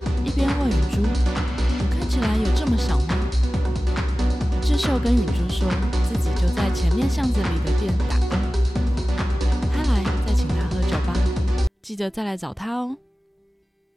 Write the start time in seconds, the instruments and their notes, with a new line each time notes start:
0.06 supersaw synth F#3 B3 D4, kick, closed hi-hat, ride, tambourine
0.17 sub bass B1, synth arpeggio sound B3, closed hi-hat, ride
0.27 sub bass B1, synth arpeggio sound B3, kick, snare, closed hi-hat, open hi-hat, ride, tambourine
0.39 supersaw synth F#3 B3 D4, synth arpeggio sound F#4, closed hi-hat, ride, tambourine
0.48 kick, cross-stick, snare, clap, closed hi-hat, ride, tambourine
0.61 sub bass B1, synth arpeggio sound F#4, closed hi-hat, ride
0.71 sub bass B1, supersaw synth F#3 B3 D4, synth arpeggio sound G4, closed hi-hat, open hi-hat, ride, tambourine
0.82 closed hi-hat, ride, tambourine
0.93 synth arpeggio sound B3, kick, closed hi-hat, ride, tambourine, reverse cymbal
1.04 sub bass B1, supersaw synth F#3 B3 D4, synth arpeggio sound B3, cross-stick, closed hi-hat, open hi-hat, ride
1.15 sub bass B1, synth arpeggio sound B3, snare, closed hi-hat, open hi-hat, ride, tambourine
1.20 closed hi-hat
1.26 supersaw synth F#3 B3 D4, closed hi-hat, ride, tambourine
1.36 supersaw synth F#3 B3 D4, synth arpeggio sound B3, kick, snare, clap, closed hi-hat, ride, tambourine
1.48 sub bass B1, synth arpeggio sound B3, closed hi-hat, ride
1.58 sub bass B1, supersaw synth F#3 B3 D4, cross-stick, closed hi-hat, open hi-hat, ride, tambourine
1.69 synth arpeggio sound B3, closed hi-hat, ride, tambourine
1.80 supersaw synth F#3 B3 D4, kick, closed hi-hat, ride, tambourine
1.90 sub bass B1, synth arpeggio sound B3, closed hi-hat, ride
2.01 sub bass B1, synth arpeggio sound B3, kick, cross-stick, snare, closed hi-hat, open hi-hat, ride, tambourine
2.13 supersaw synth F#3 B3 D4, synth arpeggio sound F#4, closed hi-hat, ride, tambourine
2.23 kick, snare, clap, closed hi-hat, ride, tambourine
2.35 sub bass B1, synth arpeggio sound F#4, snare, closed hi-hat, ride
2.45 sub bass B1, supersaw synth F#3 B3 D4, synth arpeggio sound G4, open hi-hat, ride, tambourine
2.56 cross-stick, closed hi-hat, ride, tambourine
2.67 synth arpeggio sound B3, kick, closed hi-hat, ride, tambourine
2.78 sub bass B1, supersaw synth F#3 B3 D4, synth arpeggio sound B3, closed hi-hat, ride
2.89 sub bass B1, synth arpeggio sound F#4, closed hi-hat, open hi-hat, ride, tambourine
2.94 closed hi-hat
3.00 closed hi-hat, ride, tambourine
3.10 supersaw synth F#3 B3 D4, synth arpeggio sound F#4, kick, cross-stick, snare, clap, closed hi-hat, ride, tambourine
3.22 sub bass B1, synth arpeggio sound G4, closed hi-hat, ride
3.32 sub bass B1, snare, closed hi-hat, open hi-hat, ride, tambourine
3.43 synth arpeggio sound B3, closed hi-hat, ride, tambourine
3.54 supersaw synth F#3 B3 D4, synth arpeggio sound B3, kick, closed hi-hat, ride, tambourine
3.65 sub bass B1, synth arpeggio sound F#4, cross-stick, closed hi-hat, ride
3.76 sub bass B1, kick, closed hi-hat, open hi-hat, ride, tambourine
3.87 supersaw synth F#3 B3 D4, synth arpeggio sound F#4, closed hi-hat, ride, tambourine
3.97 synth arpeggio sound G4, kick, snare, clap, closed hi-hat, ride, tambourine
4.08 sub bass B1, closed hi-hat, ride
4.19 sub bass B1, supersaw synth F#3 B3 D4, synth arpeggio sound B3, cross-stick, closed hi-hat, open hi-hat, ride, tambourine
4.30 synth arpeggio sound B3, closed hi-hat, ride, tambourine
4.41 synth arpeggio sound F#4, kick, closed hi-hat, ride
4.52 sub bass B1, supersaw synth F#3 B3 D4, open hi-hat, ride
4.62 sub bass B1, synth arpeggio sound F#4, closed hi-hat, open hi-hat, ride, tambourine
4.68 closed hi-hat
4.74 synth arpeggio sound G4, cross-stick, closed hi-hat, ride, tambourine
4.84 supersaw synth F#3 B3 D4, kick, snare, clap, closed hi-hat, ride, tambourine
4.95 sub bass B1, synth arpeggio sound B3, closed hi-hat, ride
5.06 sub bass B1, synth arpeggio sound B3, closed hi-hat, open hi-hat, ride, tambourine
5.17 synth arpeggio sound F#4, closed hi-hat, ride, tambourine
5.28 supersaw synth F#3 B3 D4, kick, cross-stick, closed hi-hat, ride, tambourine
5.39 sub bass B1, synth arpeggio sound F#4, closed hi-hat, ride
5.49 sub bass B1, synth arpeggio sound G4, kick, snare, closed hi-hat, open hi-hat, ride, tambourine
5.61 supersaw synth F#3 B3 D4, closed hi-hat, ride, tambourine
5.71 synth arpeggio sound B3, kick, snare, clap, closed hi-hat, ride, tambourine
5.82 sub bass B1, synth arpeggio sound B3, cross-stick, snare, closed hi-hat, ride
5.93 sub bass B1, supersaw synth F#3 B3 D4, synth arpeggio sound F#4, open hi-hat, ride, tambourine
6.04 closed hi-hat, ride, tambourine
6.15 synth arpeggio sound F#4, kick, closed hi-hat, ride, tambourine
6.26 sub bass B1, supersaw synth F#3 B3 D4, synth arpeggio sound G4, closed hi-hat, ride
6.36 sub bass B1, cross-stick, closed hi-hat, open hi-hat, ride, tambourine
6.42 closed hi-hat
6.48 synth arpeggio sound B3, closed hi-hat, ride, tambourine
6.58 supersaw synth F#3 B3 D4, synth arpeggio sound B3, kick, snare, clap, closed hi-hat, ride, tambourine
6.69 sub bass B1, synth arpeggio sound F#4, closed hi-hat, ride
6.79 sub bass B1, snare, closed hi-hat, open hi-hat, ride, tambourine
6.91 synth arpeggio sound F#4, cross-stick, closed hi-hat, ride, tambourine
7.01 supersaw synth F#3 B3 D4, synth arpeggio sound G4, kick, closed hi-hat, ride, tambourine
7.13 sub bass B1, closed hi-hat, ride
7.23 sub bass B1, synth arpeggio sound B3, kick, closed hi-hat, open hi-hat, ride, tambourine
7.35 supersaw synth F#3 B3 D4, synth arpeggio sound B3, closed hi-hat, ride, tambourine
7.45 synth arpeggio sound F#4, kick, cross-stick, snare, clap, closed hi-hat, ride, tambourine
7.56 sub bass B1, closed hi-hat, ride
7.67 sub bass B1, supersaw synth F#3 B3 D4, synth arpeggio sound F#4, closed hi-hat, open hi-hat, ride, tambourine
7.78 synth arpeggio sound G4, closed hi-hat, ride, tambourine
7.89 kick, closed hi-hat, ride, tambourine
8.00 sub bass B1, supersaw synth F#3 B3 D4, synth arpeggio sound B3, cross-stick, open hi-hat, ride
8.10 sub bass B1, synth arpeggio sound B3, closed hi-hat, open hi-hat, ride, tambourine
8.16 closed hi-hat
8.22 synth arpeggio sound F#4, closed hi-hat, ride, tambourine
8.32 supersaw synth F#3 B3 D4, kick, snare, clap, closed hi-hat, ride
8.43 sub bass B1, synth arpeggio sound F#4, closed hi-hat, ride
8.54 sub bass B1, synth arpeggio sound G4, cross-stick, closed hi-hat, open hi-hat, ride, tambourine
8.65 closed hi-hat, ride, tambourine
8.75 supersaw synth F#3 B3 D4, synth arpeggio sound B3, kick, closed hi-hat, ride, tambourine
8.86 sub bass B1, synth arpeggio sound B3, closed hi-hat, ride
8.97 sub bass B1, synth arpeggio sound F#4, kick, cross-stick, snare, closed hi-hat, open hi-hat, ride, tambourine
9.08 supersaw synth F#3 B3 D4, closed hi-hat, ride, tambourine
9.19 synth arpeggio sound F#4, kick, snare, clap, closed hi-hat, ride, tambourine
9.30 sub bass B1, synth arpeggio sound G4, snare, closed hi-hat, ride
9.40 sub bass B1, supersaw synth F#3 B3 D4, open hi-hat, ride, tambourine
9.52 synth arpeggio sound B3, cross-stick, closed hi-hat, ride, tambourine
9.62 synth arpeggio sound B3, kick, closed hi-hat, ride, tambourine
9.74 sub bass B1, supersaw synth F#3 B3 D4, synth arpeggio sound F#4, closed hi-hat, ride
9.84 sub bass B1, closed hi-hat, open hi-hat, ride, tambourine
9.90 closed hi-hat
9.95 synth arpeggio sound F#4, closed hi-hat, ride, tambourine
10.05 supersaw synth F#3 B3 D4, synth arpeggio sound G4, kick, cross-stick, snare, clap, closed hi-hat, ride, tambourine
10.17 sub bass B1, closed hi-hat, ride
10.28 sub bass B1, synth arpeggio sound B3, snare, closed hi-hat, open hi-hat, ride, tambourine
10.39 synth arpeggio sound B3, closed hi-hat, ride, tambourine
10.49 supersaw synth F#3 B3 D4, synth arpeggio sound F#4, kick, closed hi-hat, ride, tambourine
10.61 sub bass B1, cross-stick, closed hi-hat, ride
10.71 sub bass B1, synth arpeggio sound F#4, kick, closed hi-hat, open hi-hat, ride, tambourine
10.82 supersaw synth F#3 B3 D4, synth arpeggio sound G4, closed hi-hat, ride, tambourine
10.93 kick, snare, clap, closed hi-hat, ride, tambourine
11.04 sub bass B1, synth arpeggio sound B3, closed hi-hat, ride
11.14 sub bass B1, supersaw synth F#3 B3 D4, synth arpeggio sound B3, cross-stick, closed hi-hat, open hi-hat, ride, tambourine
11.26 synth arpeggio sound F#4, closed hi-hat, ride, tambourine
11.36 kick, closed hi-hat, ride, tambourine
11.48 sub bass B1, supersaw synth F#3 B3 D4, synth arpeggio sound F#4, open hi-hat, ride
11.58 sub bass B1, synth arpeggio sound G4, closed hi-hat, open hi-hat, ride, tambourine
11.64 closed hi-hat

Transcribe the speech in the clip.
一边问允珠：“我看起来有这么小吗？”智秀跟允珠说自己就在前面巷子里的店打工，他来再请他喝酒吧，记得再来找他哦。